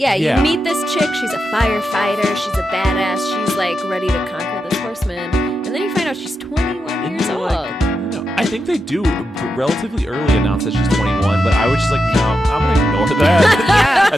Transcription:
0.35 B2 B3 D4 F#4, kick, closed hi-hat
0.52 muted clean electric guitar stroke
0.67 D5, muted clean electric guitar stroke, closed hi-hat
0.82 B3 D4 F#4
0.98 F#5, muted clean electric guitar stroke, snare, closed hi-hat
1.30 E5, muted clean electric guitar stroke, closed hi-hat
1.45 muted clean electric guitar stroke
1.60 B2 B3 D4 F#4, kick, closed hi-hat
1.64 D5
1.77 muted clean electric guitar stroke
1.91 B2 B3 D4 F#4 A4 B4 D5, closed hi-hat
2.22 B2 B3 D4 F#4, snare, closed hi-hat
2.38 muted clean electric guitar stroke
2.54 E5, muted clean electric guitar stroke, kick, closed hi-hat
2.69 B3 D4 F#4
2.85 B2 B3 D4 F#4 D5, kick, closed hi-hat
3.01 muted clean electric guitar stroke
3.16 muted clean electric guitar stroke, closed hi-hat
3.31 B3 D4 F#4
3.46 muted clean electric guitar stroke, snare, closed hi-hat
3.78 muted clean electric guitar stroke, closed hi-hat
3.93 muted clean electric guitar stroke
4.08 B2 B3 D4 F#4, kick, closed hi-hat
4.24 muted clean electric guitar stroke
4.39 B2 B3 D4 F#4, closed hi-hat
4.70 B2 B3 D4 F#4, snare, closed hi-hat
4.86 muted clean electric guitar stroke
5.02 muted clean electric guitar stroke, kick, closed hi-hat
5.17 B3 D4 F#4
5.33 B2 B3 D4 F#4, kick, closed hi-hat
5.48 muted clean electric guitar stroke
5.63 muted clean electric guitar stroke, closed hi-hat
5.79 B3 D4 F#4
5.94 muted clean electric guitar stroke, snare, closed hi-hat
6.25 muted clean electric guitar stroke, closed hi-hat
6.41 muted clean electric guitar stroke
6.56 B2 B3 D4 F#4, kick, closed hi-hat
6.72 muted clean electric guitar stroke
6.87 B2 B3 D4 F#4, closed hi-hat
7.18 B2 B3 D4 F#4, snare, closed hi-hat
7.34 muted clean electric guitar stroke
7.49 muted clean electric guitar stroke, kick, closed hi-hat
7.64 B3 D4 F#4
7.80 F#2 E3 A#3 C#4 E4, kick, closed hi-hat
7.95 muted clean electric guitar stroke
8.11 muted clean electric guitar stroke, closed hi-hat
8.27 E3 A#3 C#4
8.42 muted clean electric guitar stroke, snare, closed hi-hat
8.73 muted clean electric guitar stroke, closed hi-hat
8.89 muted clean electric guitar stroke
9.04 F#2 E3 A#3 C#4, kick, closed hi-hat
9.20 muted clean electric guitar stroke
9.35 F#2 E3 A#3 C#4, closed hi-hat
9.67 F#2 E3 A#3 C#4, snare, closed hi-hat
9.83 muted clean electric guitar stroke
9.98 muted clean electric guitar stroke, kick, closed hi-hat
10.13 E3 A#3 C#4
10.28 B1 B2 A3 C#4 D4 F#4, kick, closed hi-hat
10.44 muted clean electric guitar stroke
10.59 muted clean electric guitar stroke, closed hi-hat
10.74 B1 A3 D4 F#4
10.90 B4, muted clean electric guitar stroke, snare, closed hi-hat
11.05 A3 D4 F#4 D5
11.21 F#2 E5, closed hi-hat
11.36 muted clean electric guitar stroke
11.51 B2 A3 D4 F#4, kick, closed hi-hat
11.67 A1, muted clean electric guitar stroke
11.83 muted clean electric guitar stroke, closed hi-hat
11.98 muted clean electric guitar stroke
12.13 B1 B2 A3 D4 F#4 B4, snare, closed hi-hat
12.31 A4
12.44 muted clean electric guitar stroke, kick, closed hi-hat
12.60 D2 A3 D4 F#4
12.75 A1 B2 A3 C#4 D4 F#4 B4, kick, closed hi-hat
12.92 muted clean electric guitar stroke
13.07 muted fingered electric bass stroke, muted clean electric guitar stroke, closed hi-hat
13.21 F#2 A3 D4 F#4
13.38 muted clean electric guitar stroke, snare, closed hi-hat
13.53 A3 D4 F#4
13.68 A1, closed hi-hat

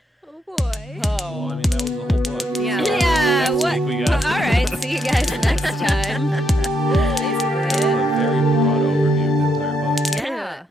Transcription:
0.58 D3, kick, closed hi-hat
0.73 closed hi-hat
1.03 B3, kick, closed hi-hat
1.19 closed hi-hat
1.64 kick, closed hi-hat
1.72 F#4, closed hi-hat
1.80 closed hi-hat
1.87 closed hi-hat
2.10 kick
2.25 closed hi-hat
2.40 A5, closed hi-hat
2.55 closed hi-hat
2.86 closed hi-hat
3.01 kick, closed hi-hat
3.16 closed hi-hat
3.46 closed hi-hat
3.61 closed hi-hat
4.07 kick, closed hi-hat
4.22 closed hi-hat
4.52 kick
4.67 closed hi-hat
4.83 closed hi-hat
4.98 closed hi-hat
5.01 closed hi-hat
5.05 closed hi-hat
5.09 closed hi-hat
5.13 kick, closed hi-hat
5.17 closed hi-hat
5.20 closed hi-hat
5.24 closed hi-hat
5.28 closed hi-hat
5.43 kick, closed hi-hat
5.58 closed hi-hat
5.63 G4
5.89 kick, closed hi-hat
6.04 closed hi-hat
6.10 A#3
6.49 kick, closed hi-hat
6.64 closed hi-hat
6.95 kick
7.17 closed hi-hat
7.40 closed hi-hat
7.70 closed hi-hat
7.74 closed hi-hat
7.78 closed hi-hat
7.82 closed hi-hat
9.98 closed hi-hat
10.05 closed hi-hat
10.08 closed hi-hat
10.13 closed hi-hat

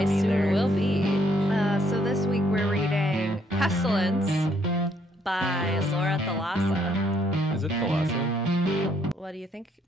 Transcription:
Already playing: G2 D3 G3 D4
1.03 G2 D3 G3
2.58 G2
2.76 D3
3.13 A2
3.33 muted overdriven electric guitar stroke
3.52 G2
3.70 F2
3.89 G2
4.28 D#3
4.46 G2
4.64 F3
5.41 C3
5.60 G2
5.81 D3
6.19 A2
6.37 muted overdriven electric guitar stroke
6.55 G2
6.75 F2
6.95 G2
7.33 D#3
7.51 G2
7.70 A#2
7.89 D#3
8.09 A#2
8.47 F3
8.66 G2 D3 G3
8.85 G2 D3
9.04 G2 D3

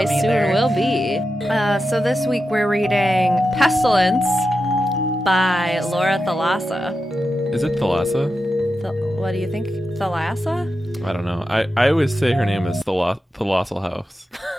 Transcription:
0.04 C#3 F5
0.11 F5
0.18 F5
0.25 F5
0.32 F5
0.40 G#3 F5
0.48 F5
0.55 F5
0.62 F5
0.69 F5
0.76 C#4 F5
0.83 F5
0.91 F5
0.98 F5
1.10 G#3 D#5
1.45 C#3 D#5
1.51 D#5
1.57 D#5
1.64 D#5
1.70 D#5
1.76 A#3 D#5
1.83 D#5
1.89 D#5
1.95 D#5
2.02 D#5
2.07 D#5
2.13 C#4 D#5
2.21 D#5
2.27 D#5
2.34 D#5
2.40 D#5
2.50 G#3 F5
2.83 B2 F#5
2.90 F#5
2.97 F#5
3.04 F#5
3.11 F#5
3.17 F#3 F#5
3.24 F#5
3.31 F#5
3.37 F#5
3.44 F#5
3.51 D#4 F#5
3.58 F#5
3.66 F#5
3.73 F#5
3.81 F#5
3.88 F#3 F#5
3.95 F#5
4.01 F#5
4.08 F#5
4.15 F#5
4.25 B2 G#5
4.31 G#5
4.38 G#5
4.45 G#5
4.51 G#5
4.58 C#4 G#5
4.64 G#5
4.71 G#5
4.78 G#5
4.84 G#5
4.95 D#4 F#5
5.30 F#3
5.66 D#3 D#5
5.72 D#5
5.79 D#5
5.86 D#5
5.93 D#5
6.01 A#3 D#5
6.07 D#5
6.12 D#5
6.19 D#5
6.25 D#5
6.38 F#4 C#5
6.45 C#5
6.52 C#5
6.60 C#5
6.68 C#5
6.74 A#3 C#5
6.83 C#5
6.90 C#5
6.96 C#5
7.03 C#5
7.11 C#3 A#4
7.18 A#4
7.25 A#4
7.32 A#4
7.39 A#4
7.46 G#3 A#4
7.54 A#4
7.61 A#4
7.67 A#4
7.75 A#4
7.82 F4 A#4
7.88 A#4
7.95 A#4
8.02 A#4
8.09 A#4
8.15 A#4
8.20 G#3 A#4
8.31 A#4
8.37 A#4
8.45 A#4
8.52 A#4
8.59 G#2 A#4
8.66 A#4
8.74 A#4
8.82 A#4
8.89 A#4
8.96 D#3 A#4
9.03 A#4
9.11 A#4
9.18 A#4
9.25 A#4
9.35 F4 G#4
9.42 G#4
9.50 G#4
9.58 G#4
9.66 G#4
9.74 D#3 G#4
9.83 G#4
9.91 G#4
9.99 G#4
10.07 G#4
10.11 G#2 G#4
10.22 G#4
10.30 G#4
10.36 G#4
10.44 G#4
10.48 B3 G#4
10.58 G#4
10.65 G#4
10.72 G#4
10.80 G#4
10.85 F4 G#4
10.95 G#4
11.02 G#4
11.10 G#4
11.23 D#3
11.61 G#2
11.79 D#3
11.96 F#4
12.13 D#3
12.31 F3 F5
12.51 D#3
12.70 B3 D#5

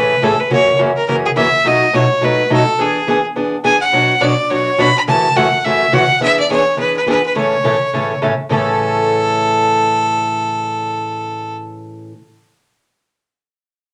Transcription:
Already playing: A2 C#3 E3 A3 C#4 G#4 B4
0.22 A2 C#3 E3 A3 C#4 G#4 A4
0.40 B4
0.50 F#2 C#3 E3 A#3 C#4 F#4 C#5
0.79 F#2 C#3 E3 A#3 C#4 F#4
0.97 A#4
1.08 F#2 C#3 E3 A#3 C#4 F#4 A#4
1.26 G#4
1.36 F#2 C#3 E3 A#3 C#4 F#4 E5
1.64 B2 F#3 A3 D#4 F#4 D#5
1.93 B2 F#3 A3 D#4 F#4 C#5
2.21 B2 F#3 A3 D#4 F#4 B4
2.50 B2 F#3 A3 D#4 F#4 A4
2.78 E3 B3 D4 G#4
3.07 E3 B3 D4 G#4
3.36 E3 B3 D4 G#4
3.64 E3 B3 D4 G#4 G#5
3.81 F#5
3.92 B2 F#3 B3 D4 F#4 C#5
4.21 B2 F#3 B3 D4 F#4 C#5 D5
4.49 B2 F#3 B3 D4 F#4 C#5
4.78 B2 F#3 B3 D4 F#4 C#5 B5
4.97 B5
5.07 F#2 C#3 E3 A3 C#4 F#4 A5
5.36 F#2 C#3 E3 A3 C#4 F#4 F#5
5.65 F#2 C#3 E3 A3 C#4 F#4 E5
5.92 F#2 C#3 E3 A3 C#4 F#4 F#5
6.20 E3 B3 D4 G#4 E5
6.39 D5
6.50 E3 B3 D4 G#4 C#5
6.77 E3 B3 D4 G#4 B4
6.97 B4
7.06 E3 B3 D4 G#4 B4
7.26 B4
7.35 A2 C#3 E3 A3 C#4 A4 C#5
7.64 A2 C#3 E3 A3 C#4 A4
7.93 A2 C#3 E3 A3 C#4 A4
8.22 A2 C#3 E3 A3 C#4 A4
8.49 A2 C#3 E3 A3 C#4 A4

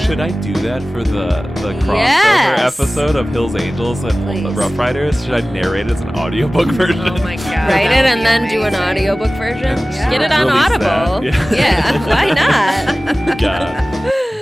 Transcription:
0.04 G1 G2 D3 G3, kick, closed hi-hat
0.29 closed hi-hat
0.53 F#1 F#2 C#3 F#3, snare, closed hi-hat
0.80 closed hi-hat
1.04 D1 D2 A2 D3, kick, closed hi-hat
1.29 D#1 D#2 A#2 D#3, kick, closed hi-hat
1.56 snare, closed hi-hat
1.80 F#1 F#2 C#3 F#3, kick, closed hi-hat
2.06 closed hi-hat
2.32 closed hi-hat
2.57 snare, closed hi-hat
2.82 A#1 A#2 F3 A#3, kick, closed hi-hat
3.08 D1 D2 A2 D3, kick, closed hi-hat
3.33 closed hi-hat
3.58 F#1 F#2 C#3 F#3, snare, closed hi-hat
3.72 snare
3.84 closed hi-hat
4.10 G1 G2 D3 G3, kick, closed hi-hat
4.35 closed hi-hat
4.48 snare
4.61 F#1 F#2 C#3 F#3, snare, closed hi-hat
4.74 snare
4.86 closed hi-hat
5.12 A#1 A#2 F3 A#3, kick, closed hi-hat
5.37 closed hi-hat
5.63 D1 D2 A2 D3, snare, closed hi-hat
5.76 snare
5.89 D#1 D#2 A#2 D#3, kick, closed hi-hat
6.14 A#1 A#2 F3 A#3, snare
6.40 high tom
6.53 high tom
6.66 A1 A2 E3 A3, mid tom
6.92 floor tom
7.05 floor tom
7.17 D1 D2 A2 D3 A3 F#4 D5, kick, closed hi-hat
7.43 D3 A3 F#4 F#5, snare, closed hi-hat
7.56 D2, kick
7.69 A2 D3 A3 F#4 A#5, snare, closed hi-hat
7.95 C2, kick, closed hi-hat
8.08 A5
8.21 D2, closed hi-hat
8.46 D3 A3 F#4, closed hi-hat
8.60 F#1 G5, snare
8.72 D2 A2 D3 A3 F#4, snare, closed hi-hat
8.98 A1 D3 A3 F#4 G5, kick, closed hi-hat
9.09 F#5
9.24 D1 D2 A2 D3 A3 F#4, kick, closed hi-hat
9.50 D3 A3 F#4, closed hi-hat
9.64 D2, kick
9.76 A2 D3 A3 F#4, snare, closed hi-hat
10.02 C2, kick, closed hi-hat
10.28 D2, closed hi-hat
10.54 D3 A3 F#4, closed hi-hat
10.67 F#1, kick
10.80 D2 A2 D3 A3 F#4, snare, closed hi-hat
11.05 A1 D3 A3 F#4, kick, closed hi-hat
11.32 D1 D2 A2 D3 A3 F#4 D5, kick, closed hi-hat
11.58 D3 A3 F#4 F#5, closed hi-hat
11.71 D2, kick
11.83 A2 D3 A3 F#4 A#5, snare, closed hi-hat
12.10 C2 A5, kick, closed hi-hat
12.36 D2 G5, closed hi-hat
12.62 D3 A3 F#4 F#5, closed hi-hat
12.76 F#1
12.87 D2 A2 D3 A3 F#4 G5, snare, closed hi-hat
13.14 A1 D3 A3 F#4 G5, kick, closed hi-hat
13.39 D1 D2 A2 D3 A3 F#4 A5, kick, closed hi-hat
13.65 D3 A3 F#4, closed hi-hat
13.79 D2, kick, snare
13.92 A2 D3 A3 F#4, snare, closed hi-hat

